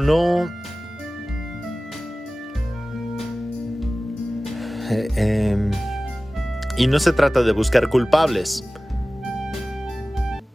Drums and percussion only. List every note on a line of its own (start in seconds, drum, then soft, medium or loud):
0.00 kick medium
0.00 tambourine medium
0.64 snare medium
0.64 tambourine medium
0.99 tambourine medium
1.29 kick medium
1.62 tambourine medium
1.92 snare medium
1.92 tambourine medium
2.26 tambourine medium
2.55 kick medium
2.55 tambourine medium
3.18 snare medium
3.18 tambourine medium
3.52 tambourine medium
3.82 kick medium
4.17 tambourine medium
4.45 snare medium
4.45 tambourine medium
4.80 tambourine medium
5.09 kick medium
5.09 tambourine medium
5.45 tambourine soft
5.72 snare medium
5.72 tambourine medium
6.08 tambourine medium
6.36 kick medium
6.36 tambourine soft
6.71 tambourine medium
6.99 snare medium
6.99 tambourine medium
7.34 tambourine medium
7.63 kick medium
7.63 tambourine medium
8.26 snare medium
8.26 tambourine medium
8.61 tambourine medium
8.90 kick medium
9.25 tambourine medium
9.53 snare medium
9.53 tambourine medium
9.89 tambourine medium
10.17 kick medium
10.17 tambourine medium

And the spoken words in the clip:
no. Eh, em, y no se trata de buscar culpables.